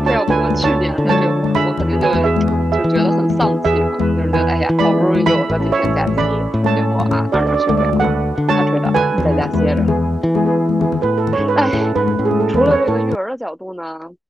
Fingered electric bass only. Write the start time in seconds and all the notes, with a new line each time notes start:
Already playing: D2
0.28 D2
0.98 D3
1.80 E2
2.14 E2
2.84 E3
3.65 E2
3.99 E2
4.69 E3
5.50 A1
5.84 A1
6.54 A2
7.34 D2
7.69 D2
8.38 D3
9.18 E2
9.54 E2
10.23 E3
11.03 A2
11.38 G#2
11.73 A2
11.96 G#2
12.19 A2
12.54 E2
12.88 A2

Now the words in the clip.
这要搁去年的这会儿，我肯定就就觉得很丧气嘛，就是觉得哎呀，好不容易有个几天假期，结果啊哪哪去不了，大吹倒，在家歇着了。哎，除了这个育儿的角度呢，